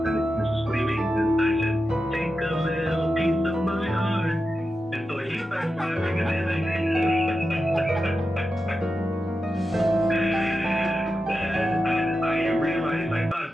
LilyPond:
<<
  \new Staff \with { instrumentName = "Harp" } { \time 6/8 \key a \major \tempo 4. = 65 << { <cis''' e''' fis'''>4 d'''8 a''4. | b''4 dis'''8 e'''4 b''8 | a''2~ a''8 b'8 | \key fis \minor cis''4 e''8 fis''4 e''8 |
dis''4 cis''8 ais'4 dis''8 | e''4 g''8 a''4 g''8 | fis''4 e''8 cis''4. | } \\ { <cis'' e'' fis''>4 d''8 a'4. | b'4 dis''8 e''4 b'8 | a'2. | <fis' a'>4. <a' cis''>4. |
<ais' b'>4. <dis' fis'>4. | <a' c''>4. <c'' e''>4. | <cis'' d''>4. <fis' a'>4. | } >> }
  \new Staff \with { instrumentName = "Harp" } { \time 6/8 \key a \major <d, cis' e'>8 a,8 cis'8 e'8 cis'8 a,8 | cis,8 eis8 <cis' dis'>8 e,8 fis8 <b d'>8 | a,8 e8 b8 cis'8 b8 e8 | \key fis \minor fis,16 e16 a16 cis'16 e'16 cis'16 a16 cis'16 a16 e16 cis16 e16 |
fis,16 gis16 ais16 cis'16 ais16 gis16 fis16 gis16 cis'16 ais16 gis16 fis16 | a,,16 g16 c'16 g16 g'16 c'16 g16 c'16 g16 c'16 g16 e,16 | a,,16 e16 b16 cis'16 e'16 cis'16 b16 cis'16 b16 e16 a,16 e16 | }
>>